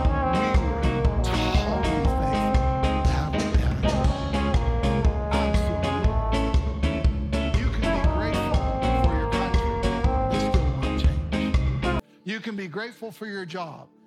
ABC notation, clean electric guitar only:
X:1
M:4/4
L:1/8
Q:"Swing" 1/4=120
K:Db
V:1 name="Clean electric guitar"
z [G,B,EG] z [G,B,EG] z [G,B,EG] z [G,B,EG] | z [A,CEA] z [A,CEA] z [A,CEA] z [A,CEA] | z [A,DFA] z [A,DFA] z [A,DFA] z [A,DFA] | z [=A,^C=E=A] z [A,CEA] z [A,CEA] z [A,CEA] |
z [G,B,DG] z [G,B,DG] z [G,B,DG] z [G,B,DG] | z [A,CEA] z [A,CEA] z [A,CEA] z [A,CEA] |]